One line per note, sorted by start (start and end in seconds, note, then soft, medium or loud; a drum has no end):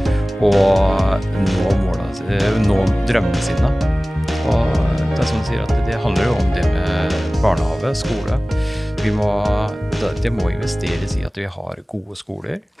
0.05 0.25 G#1 medium
0.05 0.72 G#2 medium
0.05 1.68 G#3 medium
0.05 0.47 C4 medium
0.05 1.68 C4 medium
0.05 0.47 D#4 medium
0.05 1.68 D#4 medium
0.05 0.47 G#4 medium
0.05 0.47 C5 medium
0.05 kick loud
0.05 closed hi-hat medium
0.29 closed hi-hat medium
0.41 0.50 G#1 medium
0.52 0.72 G#1 loud
0.52 0.84 C4 medium
0.52 0.84 D#4 medium
0.52 0.84 G#4 medium
0.52 0.84 A#4 medium
0.52 snare loud
0.52 closed hi-hat medium
0.76 0.95 G#1 medium
0.76 kick medium
0.76 closed hi-hat medium
0.89 1.30 C4 medium
0.89 1.30 D#4 medium
0.89 1.30 G#4 medium
0.89 1.30 D#5 medium
0.99 1.18 G#1 loud
0.99 kick medium
0.99 closed hi-hat medium
1.22 1.42 G#1 medium
1.22 closed hi-hat medium
1.35 1.55 C4 medium
1.35 1.55 D#4 medium
1.35 1.55 G#4 medium
1.35 1.55 A#4 medium
1.46 1.66 G#1 medium
1.46 snare medium
1.46 closed hi-hat medium
1.58 1.70 C4 medium
1.58 1.70 D#4 medium
1.58 1.70 G#4 medium
1.58 1.70 C5 medium
1.70 2.08 A#1 medium
1.70 2.37 A#2 medium
1.70 3.79 A#3 medium
1.70 3.79 C#4 medium
1.70 2.32 C#4 medium
1.70 3.79 F4 medium
1.70 2.32 F4 medium
1.70 2.32 A#4 medium
1.70 2.32 C#5 medium
1.70 kick loud
1.70 closed hi-hat medium
1.94 closed hi-hat medium
2.16 closed hi-hat medium
2.29 2.38 A#1 medium
2.40 2.60 A#1 medium
2.40 2.71 C#4 medium
2.40 2.72 F4 medium
2.40 2.72 A#4 medium
2.40 2.72 D#5 medium
2.40 snare loud
2.40 closed hi-hat loud
2.64 2.83 A#1 medium
2.64 kick medium
2.64 closed hi-hat medium
2.75 3.17 C#4 medium
2.75 3.17 F4 medium
2.75 3.17 A#4 medium
2.75 3.17 C#5 medium
2.87 3.06 A#1 medium
2.87 kick loud
2.87 closed hi-hat medium
3.10 3.30 A#1 medium
3.10 closed hi-hat medium
3.23 3.43 C#4 medium
3.23 3.43 F4 medium
3.23 3.43 A#4 medium
3.23 3.44 C5 medium
3.34 3.54 A#1 medium
3.34 snare loud
3.34 closed hi-hat medium
3.46 3.77 C#4 medium
3.46 3.77 F4 medium
3.46 3.77 A#4 medium
3.46 3.77 C#5 loud
3.57 3.77 C#2 medium
3.57 kick medium
3.57 closed hi-hat medium
3.80 4.00 D#2 medium
3.80 5.67 D#3 medium
3.80 4.48 D#3 medium
3.80 5.67 D#4 medium
3.80 4.23 D#4 medium
3.80 5.67 G4 medium
3.80 4.23 G4 medium
3.80 5.67 A#4 medium
3.80 4.23 A#4 medium
3.80 4.23 D#5 medium
3.80 kick loud
3.80 closed hi-hat medium
4.04 closed hi-hat medium
4.16 4.26 D#2 medium
4.28 4.47 D#2 medium
4.28 4.59 D#4 medium
4.28 4.59 G4 medium
4.28 4.59 A#4 medium
4.28 4.59 F5 medium
4.28 snare loud
4.28 closed hi-hat loud
4.51 4.71 D#2 medium
4.51 kick medium
4.51 closed hi-hat medium
4.63 5.05 D#4 medium
4.63 5.04 G4 medium
4.63 5.05 A#4 medium
4.63 5.05 D#5 medium
4.75 4.94 D#2 loud
4.75 kick loud
4.75 closed hi-hat medium
4.98 5.18 D#2 medium
4.98 closed hi-hat medium
5.11 5.31 D#4 medium
5.11 5.31 G4 medium
5.11 5.31 A#4 medium
5.11 5.31 C#5 medium
5.22 5.41 D#2 medium
5.22 5.45 G5 soft
5.22 5.45 C6 medium
5.22 snare medium
5.22 closed hi-hat medium
5.46 5.65 C2 medium
5.46 5.69 F5 soft
5.46 5.91 A#5 medium
5.46 closed hi-hat medium
5.68 5.88 C#2 medium
5.68 6.62 C#3 medium
5.68 6.36 C#3 medium
5.68 6.62 C#4 medium
5.68 6.62 F4 medium
5.68 6.11 F4 medium
5.68 7.55 G#4 loud
5.68 6.11 G#4 medium
5.68 6.11 C#5 medium
5.68 6.11 F5 medium
5.68 kick loud
5.68 closed hi-hat medium
5.92 closed hi-hat medium
6.04 6.14 C#2 medium
6.16 6.35 C#2 medium
6.16 6.47 F4 medium
6.16 6.48 G#4 medium
6.16 6.48 C#5 medium
6.16 6.48 F5 medium
6.16 snare loud
6.16 closed hi-hat loud
6.39 6.59 C#2 medium
6.39 kick medium
6.39 closed hi-hat medium
6.52 6.64 F4 medium
6.52 6.62 G#4 medium
6.52 6.64 C#5 medium
6.52 6.63 F5 medium
6.62 6.82 D#2 loud
6.62 7.56 D#3 medium
6.62 7.30 D#3 medium
6.62 7.56 D#4 medium
6.62 6.95 D#4 medium
6.62 6.85 G#4 medium
6.62 7.56 A#4 medium
6.62 6.95 A#4 medium
6.62 6.95 D#5 loud
6.62 kick loud
6.62 closed hi-hat loud
6.86 7.06 D#2 medium
6.86 7.54 C4 medium
6.86 6.98 G#4 medium
6.86 snare soft
6.86 closed hi-hat medium
6.99 7.20 D#4 medium
6.99 7.20 G#4 medium
6.99 7.11 A#4 medium
6.99 7.10 D#5 medium
7.10 7.29 D#2 medium
7.10 7.34 A#4 medium
7.10 7.33 D#5 medium
7.10 snare loud
7.10 closed hi-hat medium
7.34 7.53 G1 medium
7.34 7.79 F5 medium
7.34 7.79 A#5 medium
7.34 kick medium
7.34 open hi-hat medium
7.56 7.76 G#1 medium
7.56 8.24 G#3 soft
7.56 8.24 A#3 soft
7.56 8.03 D#4 medium
7.56 8.02 G#4 medium
7.56 8.05 D#5 medium
7.56 kick medium
7.56 closed hi-hat medium
7.56 crash medium
7.80 closed hi-hat medium
7.93 8.02 G#1 medium
8.02 8.23 G#1 medium
8.02 8.48 D#4 medium
8.02 8.52 C5 medium
8.02 snare medium
8.02 closed hi-hat medium
8.27 8.47 G#1 medium
8.27 kick medium
8.27 closed hi-hat medium
8.49 8.70 G#1 medium
8.49 8.96 D#4 medium
8.49 8.99 A#4 medium
8.49 kick medium
8.49 closed hi-hat medium
8.74 8.94 G#1 medium
8.74 closed hi-hat medium
8.97 9.18 G#1 medium
8.97 9.43 D#4 medium
8.97 9.46 G#4 medium
8.97 snare medium
8.97 closed hi-hat medium
9.22 9.41 G1 medium
9.22 closed hi-hat medium
9.44 9.65 G#1 medium
9.44 9.77 G#3 soft
9.44 9.77 A#3 soft
9.44 9.90 D#4 medium
9.44 9.94 A#4 medium
9.44 kick medium
9.44 closed hi-hat medium
9.68 closed hi-hat medium
9.81 9.91 G#1 medium
9.91 10.12 G#1 medium
9.91 10.37 D#4 medium
9.91 10.37 G#4 medium
9.91 snare loud
9.91 closed hi-hat medium
10.16 10.35 G#1 medium
10.16 kick medium
10.16 closed hi-hat medium
10.38 10.59 G#1 medium
10.38 10.62 D#4 medium
10.38 10.60 G#4 medium
10.38 kick medium
10.38 closed hi-hat medium
10.62 10.83 G#1 medium
10.62 11.27 C4 medium
10.62 11.27 G#4 medium
10.62 closed hi-hat soft
10.87 11.07 G#1 medium
10.87 snare medium
10.87 closed hi-hat medium
11.10 11.27 G1 medium
11.10 kick medium
11.10 closed hi-hat medium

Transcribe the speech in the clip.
og nå, måla, eh, nå drømmene sine. Og det er som du sier, at det handler jo om det med barnehage, skole. Må, det må investeres i at vi har gode skoler,